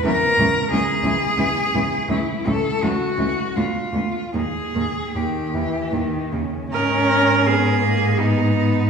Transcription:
X:1
M:3/4
L:1/16
Q:1/4=82
K:G#m
V:1 name="Cello"
A4 G8 | E2 =A2 F4 =F4 | G4 =G6 z2 | d d d d d d d d d d d d |]
V:2 name="Cello"
B,2 B,2 B,2 B,2 B,2 B,2 | =A,2 A,2 A,2 A,2 B,2 B,2 | A,2 A,2 A,2 A,2 A,2 A,2 | A4 G4 D4 |]
V:3 name="Cello" clef=bass
E,2 E,2 E,2 E,2 E,2 E,2 | E,2 E,2 E,2 E,2 _A,2 A,2 | D,2 D,2 D,2 E,2 D,2 C,2 | C4 B,2 A,2 B,2 B,2 |]
V:4 name="Cello" clef=bass
C,,2 C,,2 C,,2 C,,2 C,,2 C,,2 | C,,2 C,,2 C,,2 C,,2 =D,,2 D,,2 | D,,2 D,,2 D,,2 D,,2 D,,2 D,,2 | G,,12 |]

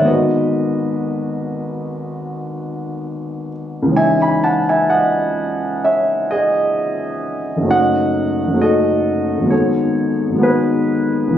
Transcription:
X:1
M:4/4
L:1/16
Q:1/4=64
K:C#m
V:1 name="Grand piano"
[Bd]12- [Bd]2 z2 | [eg] [gb] [fa] [eg] [df]4 [ce]2 [Gd]6 | [df]4 [Ad]4 [Ac]4 [GB]4 |]
V:2 name="Grand piano" clef=bass
[G,,,D,G,B,F]16 | [C,,E,G,CD]16 | [F,,,F,A,CD]4 [F,,,F,A,CD]4 [G,,,F,G,B,D]4 [G,,,F,G,B,D]4 |]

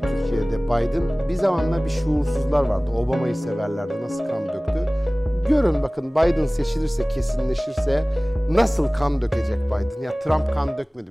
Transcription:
X:1
M:4/4
L:1/16
Q:1/4=155
K:G#m
V:1 name="Felt piano"
c2 B2 A4 c3 d c2 d2 | d2 c2 B4 c3 d4- d | c2 B2 B4 c3 d c2 d2 | d2 c2 B4 c3 d4- d |
c2 B2 A4 c3 d c2 d2 | d2 c2 B4 c3 d4- d | c2 B2 B4 c3 d c2 d2 |]
V:2 name="Synth keys"
[D,CGA]2 z [D,CGA]4- [D,CGA] z2 [D,CGA]4- [D,CGA] z | [D,B,GB]4- [D,B,GB] z2 [D,B,GB]6 z3 | [E,CGB]2 z [E,CGB]4- [E,CGB] z2 [E,CGc]4- [E,CGc] z | z16 |
z16 | z16 | z16 |]
V:3 name="808-style bass" clef=bass
D,,,8- D,,,2 D,,,4 z2 | G,,,6 G,,,8- G,,,2 | z16 | G,,,6 G,,,4 B,,, G,,, z4 |
D,,,8- D,,,2 D,,,4 z2 | G,,,6 G,,,8- G,,,2 | C,,6 z4 C,,4 z2 |]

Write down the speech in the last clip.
Türkiye'de Biden. Bir zamanlar bir şuursuzlar vardı. Obama'yı severlerdi. Nasıl kan döktü. Görün bakın Biden seçilirse, kesinleşirse nasıl kan dökecek Biden? Ya Trump kan dökmedi